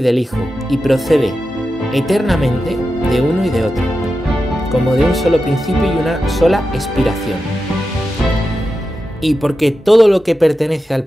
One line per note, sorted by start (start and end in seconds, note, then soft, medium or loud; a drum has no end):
0.32 0.40 A1 soft
0.32 0.40 A2 medium
0.32 0.47 A3 medium
0.32 6.19 A3 medium
0.32 2.25 C4 soft
0.32 0.55 C4 soft
0.32 4.22 C4 medium
0.32 2.25 E4 soft
0.32 2.26 E4 medium
0.32 0.55 A4 soft
0.32 6.19 A4 medium
0.32 2.26 E5 soft
0.32 taiko medium
0.56 0.65 A1 soft
0.56 0.65 A2 soft
0.56 0.72 C4 soft
0.56 0.66 C4 soft
0.56 0.64 E4 soft
0.56 2.01 C6 soft
0.81 0.90 A1 soft
0.81 0.89 A2 soft
0.81 0.90 C4 soft
0.81 0.96 A4 medium
1.05 1.14 A1 medium
1.05 1.14 A2 soft
1.05 1.21 A3 medium
1.05 1.29 C4 soft
1.05 1.29 A4 soft
1.55 1.64 A1 soft
1.55 1.64 A2 soft
1.55 1.63 C4 soft
1.55 1.64 C4 soft
1.55 1.70 E4 medium
1.79 1.88 A1 medium
1.79 1.88 A2 medium
1.79 1.95 A3 medium
1.79 2.03 C4 medium
1.79 2.02 A4 medium
1.79 3.24 B5 soft
2.04 2.13 A1 soft
2.04 2.13 A2 soft
2.04 2.12 C4 soft
2.04 2.12 E4 soft
2.04 2.19 A4 medium
2.28 2.37 F1 medium
2.28 2.37 F2 medium
2.28 2.44 F3 medium
2.28 6.19 A3 medium
2.28 2.52 C4 medium
2.28 4.26 F4 medium
2.28 4.22 F4 medium
2.28 2.51 A4 medium
2.28 4.22 F5 soft
2.28 taiko medium
2.53 2.62 F1 soft
2.53 2.62 F2 soft
2.53 2.69 A3 medium
2.53 2.62 C4 soft
2.53 2.61 F4 soft
2.78 2.86 F1 soft
2.78 2.87 F2 soft
2.78 2.86 C4 soft
2.78 2.87 C4 soft
2.78 2.93 F4 medium
3.02 3.10 F1 medium
3.02 3.11 F2 medium
3.02 3.18 F3 medium
3.02 3.26 C4 medium
3.02 3.26 A4 medium
3.02 taiko medium
3.52 3.61 F1 soft
3.52 3.60 F2 soft
3.52 3.60 C4 medium
3.52 3.67 C4 medium
3.52 3.60 C4 soft
3.76 3.85 F1 medium
3.76 3.84 F2 medium
3.76 3.91 F3 medium
3.76 4.00 C4 medium
3.76 4.00 A4 medium
3.76 taiko medium
4.01 4.10 F1 medium
4.01 4.09 F2 soft
4.01 4.09 C4 medium
4.01 4.16 F4 medium
4.01 4.10 F4 medium
4.25 4.33 D2 medium
4.25 4.34 D2 medium
4.25 4.41 D3 medium
4.25 4.49 D4 medium
4.25 8.20 D4 medium
4.25 6.18 F#4 medium
4.25 6.23 F#4 medium
4.25 4.49 A4 medium
4.25 6.22 F#5 medium
4.25 taiko loud
4.25 riser medium
4.50 4.58 D2 soft
4.50 4.58 D2 medium
4.50 4.65 F#3 medium
4.50 4.58 D4 soft
4.50 4.60 F#4 soft
4.50 5.95 A4 soft
4.50 5.95 A5 medium
4.75 4.83 D2 medium
4.75 4.90 D4 medium
4.75 4.83 D4 soft
4.75 4.84 D4 medium
4.99 5.07 D2 medium
4.99 5.08 D2 medium
4.99 5.14 D3 medium
4.99 5.23 D4 medium
4.99 5.23 A4 medium
4.99 taiko medium
5.48 5.56 D2 medium
5.48 5.57 D2 medium
5.48 5.64 A3 medium
5.48 5.57 D4 medium
5.48 5.58 D4 medium
5.73 5.81 D2 medium
5.73 5.88 D3 medium
5.73 5.97 D4 medium
5.73 5.97 A4 medium
5.73 taiko medium
5.97 6.06 D2 soft
5.97 6.12 D4 medium
5.97 6.07 D4 medium
5.97 6.06 F#4 medium
6.22 6.30 G1 medium
6.22 6.30 G2 medium
6.22 8.19 G3 medium
6.22 6.37 G3 medium
6.22 7.91 B3 medium
6.22 6.46 D4 medium
6.22 7.91 G4 medium
6.22 8.20 G4 medium
6.22 8.19 B4 medium
6.22 6.46 B4 medium
6.22 7.99 G5 medium
6.22 taiko medium
6.47 6.55 G1 soft
6.47 6.55 G2 soft
6.47 6.62 B3 medium
6.47 6.55 D4 soft
6.47 6.56 G4 soft
6.47 7.91 G4 soft
6.47 7.91 G5 medium
6.72 6.80 G1 soft
6.72 6.80 G2 soft
6.72 6.80 D4 soft
6.72 6.81 D4 soft
6.72 6.87 G4 medium
6.96 7.04 G1 medium
6.96 7.05 G2 medium
6.96 7.11 G3 medium
6.96 7.19 D4 medium
6.96 7.20 B4 medium
6.96 taiko medium
7.45 7.53 G1 soft
7.45 7.54 G2 soft
7.45 7.53 D4 soft
7.45 7.60 D4 medium
7.45 7.54 D4 soft
7.45 taiko high medium
7.69 7.78 G1 medium
7.69 7.79 G2 medium
7.69 7.85 G3 medium
7.69 7.93 D4 medium
7.69 7.93 B4 medium
7.69 taiko high medium
7.94 8.03 G1 soft
7.94 8.03 G2 soft
7.94 8.02 D4 medium
7.94 8.10 G4 medium
7.94 8.03 G4 soft
7.94 taiko low medium
8.19 8.47 A1 medium
8.19 8.47 A2 medium
8.19 8.47 E3 medium
8.19 8.46 C4 medium
8.19 8.40 C4 medium
8.19 8.47 E4 medium
8.19 8.40 E4 medium
8.19 8.46 A4 medium
8.19 8.47 A4 medium
8.19 8.47 C5 medium
8.19 8.47 E5 medium
8.19 taiko loud
8.19 impact medium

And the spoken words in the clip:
del Hijo y procede eternamente de uno y de otro, como de un solo principio y una sola expiración. Y porque todo lo que pertenece al